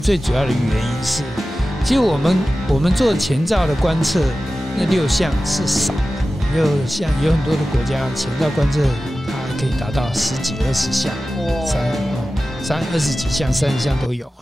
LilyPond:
<<
  \new Staff \with { instrumentName = "Lead electric guitar" } { \time 4/4 \key f \lydian \tempo 4 = 136 r1 | r1 | r1 | r1 |
r1 | a'8. a'8. c''4~ c''16 d''8. e''8~ | e''8 c''4 c''4 a'4 r8 | c''8. c''8. e''4~ e''16 f''8. g''8 | }
  \new Staff \with { instrumentName = "Distorted electric guitar" } { \clef bass \time 4/4 \key f \lydian r8 <g, d g>8 <g, d>8 <c g c'>4. <f c' f'>8 <g, d g>8 | <g, d g>4. <c g c'>8 <g, d>8 <bes, f bes>8 <g, d>8 r8 | <c g c'>8 <g, d g>4 <c g c'>4. <bes, f bes>8 <cis aes cis'>8 | <g, d g>4. <c g c'>8 <g, d>8 <bes, f bes>8 <g, d>8 r8 |
<c g c'>8 <g, d g>4 <c g c'>4. <bes, f bes>8 <des aes des'>8 | <f, c f>8 <f, c>8 <f, c f>8 <f, c>8 <f, c>8 <f, c>8 <f, c f>8 <f, c>8 | <c g c'>8 <c g>8 <c g c'>8 <c g>8 <c g>8 <c g c'>8 <c g>8 <c g>8 | <f, c f>8 <f, c>8 <f, c f>8 <f, c>8 <f, c>8 <f, c>8 <f, c f>8 <g, d g>8 | }
  \new Staff \with { instrumentName = "Distorted electric guitar" } { \clef bass \time 4/4 \key f \lydian r8 <g, d g>8 <g, d>8 <c g c'>4. <f c' f'>8 <g, d g>8 | <g, d g>4. <c g c'>8 <g, d>8 <bes, f bes>8 <g, d>8 r8 | <c g c'>8 <g, d g>4 <c g c'>4. <bes, f bes>8 <cis aes cis'>8 | <g, d g>4. <c g c'>8 <g, d>8 <bes, f bes>8 <g, d>8 r8 |
<c g c'>8 <g, d g>4 <c g c'>4. <bes, f bes>8 <des aes des'>8 | <f, c f>8 <f, c>8 <f, c f>8 <f, c>8 <f, c>8 <f, c>8 <f, c f>8 <f, c>8 | <c g c'>8 <c g>8 <c g c'>8 <c g>8 <c g>8 <c g c'>8 <c g>8 <c g>8 | <f, c f>8 <f, c>8 <f, c f>8 <f, c>8 <f, c>8 <f, c>8 <f, c f>8 <g, d g>8 | }
  \new Staff \with { instrumentName = "Picked electric bass" } { \clef bass \time 4/4 \key f \lydian r8 g,,8 g,,8 c,4. f,8 g,,8 | g,,4. c,8 g,,8 bes,,8 g,,8 r8 | c,8 g,,4 c,4. bes,,8 cis,8 | g,,4. c,8 g,,8 bes,,8 g,,8 r8 |
c,8 g,,4 c,4. bes,,8 des,8 | f,,8 f,8 f,,8 f,,8 f,,8 f,,8 f,,4 | c,8 c8 c,8 c,8 c,8 c,8 c,4 | f,,8 f,8 f,,8 f,,8 f,,8 f,,8 f,,8 g,,8 | }
  \new DrumStaff \with { instrumentName = "Drums" } \drummode { \time 4/4 <hho bd>8 bd8 <hho sn>8 bd8 hho4 <hho sn>8 bd8 | <hho bd>4 <hho sn>8 bd8 <hho bd>8 bd16 sn16 <hho sn>4 | <hho bd>8 bd8 <hho sn>8 bd8 hho4 <hho sn>8 bd8 | <hho bd>4 <hho sn>8 bd8 <hho bd>8 bd8 <hho sn>4 |
<hho bd>8 bd8 <hho sn>8 bd8 hho8. sn16 <hho sn>8 bd8 | <hh bd>8 hh8 <hh sn>8 hh8 <hh bd>8 <hh bd>8 <hh sn>8 hh8 | <hh bd>8 hh8 <hh sn>8 hh8 <hh bd>8 <hh bd>8 <hh sn>8 hh8 | <hh bd>8 hh8 <hh sn>8 hh8 <hh bd>8 <hh bd>8 <hh sn>8 <hh bd>8 | }
>>